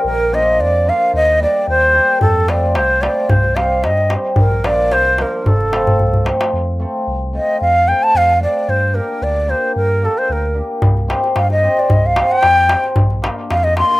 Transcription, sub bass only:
X:1
M:2/4
L:1/8
Q:"Swing 16ths" 1/4=112
K:Fmix
V:1 name="Sub bass" clef=bass
B,,,2 F,,2 | E,,2 E,,2 | F,,2 C,,2 | C,,2 G,,2 |
B,,,2 C,,2 | F,,,2 C,,2 | F,,2 C,,2 | F,,2 F,,2 |
G,,2 D,,2 | G,,2 D,,2 | C,,2 G,,2 | C,,2 F,,2 |
B,,,2 F,,2 |]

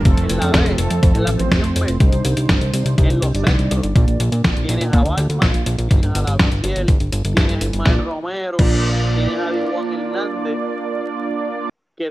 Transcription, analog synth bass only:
X:1
M:4/4
L:1/16
Q:1/4=123
K:Bb
V:1 name="Analog synth bass" clef=bass
F,,, F,,, F,,, F,, F,,, F,,, F,,, F,, F,, A,,, A,,, A,,, F,,, F,,, F,,, F,,, | C,, C,, C,, C,, G,,, C,, C,, C,, C,, C,, C,, G,,, C,, C,, C,, G,,, | B,,, B,,, B,,, B,, B,,, B,,, B,,, B,, B,, D,, D,, D,, B,,, B,,, B,,, B,,, | G,,, G,,, G,,, G,,, G,, G,,, G,,, G,,, G,,, G,,, G,,, G,,, G,, G,, G,,, G,,, |
B,,, z4 z B,,,6 z4 | z16 |]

